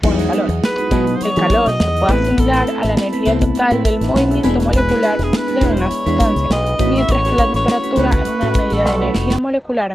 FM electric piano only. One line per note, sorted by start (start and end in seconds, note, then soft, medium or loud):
0.03 0.62 F#3 medium
0.03 0.63 B3 medium
0.03 0.63 D#4 medium
0.03 0.63 E4 medium
0.03 0.63 G#4 loud
0.91 1.21 F#3 medium
0.91 1.21 B3 medium
0.91 1.21 D#4 medium
0.91 1.21 E4 medium
0.91 1.21 B4 medium
1.36 2.04 F#3 medium
1.36 2.05 B3 medium
1.36 2.05 D#4 medium
1.36 2.05 E4 medium
1.36 2.05 G#4 medium
2.08 3.03 A3 medium
2.08 3.03 B3 medium
2.08 3.03 C4 medium
2.08 3.03 E4 medium
2.08 3.03 B4 medium
3.25 3.56 A3 loud
3.25 3.56 B3 medium
3.25 3.56 C4 medium
3.25 3.56 E4 medium
3.25 3.56 B4 loud
3.85 4.12 E5 medium
4.02 4.15 D#4 soft
4.02 4.14 B4 medium
4.15 4.31 E4 medium
4.15 4.30 C5 medium
4.15 4.43 F#5 medium
4.31 4.59 G#4 medium
4.31 4.59 E5 medium
4.43 4.51 G3 medium
4.43 5.38 B3 loud
4.43 5.39 D4 medium
4.43 5.39 E4 medium
4.43 5.39 B4 loud
4.43 4.71 G#5 medium
4.50 5.41 G#3 loud
5.61 5.91 G#3 medium
5.61 5.91 B3 medium
5.61 5.91 D4 medium
5.61 5.91 E4 medium
5.61 5.91 B4 medium
6.07 6.75 G#3 medium
6.07 6.75 B3 medium
6.07 6.75 D4 medium
6.07 6.75 E4 medium
6.07 6.75 B4 medium
6.79 7.74 A3 medium
6.79 7.74 C#4 medium
6.79 7.74 E4 medium
6.79 7.74 F#4 medium
6.79 7.74 B4 medium
7.95 8.26 A3 medium
7.95 8.26 C#4 medium
7.95 8.26 E4 medium
7.95 8.26 F#4 medium
7.95 8.26 B4 medium
8.42 9.10 A3 medium
8.42 9.10 C#4 medium
8.42 9.10 E4 medium
8.42 9.10 F#4 medium
8.42 9.10 B4 medium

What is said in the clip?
con el calor. El calor se puede asimilar a la energía total del movimiento molecular de una sustancia, mientras que la temperatura es una medida de energía molecular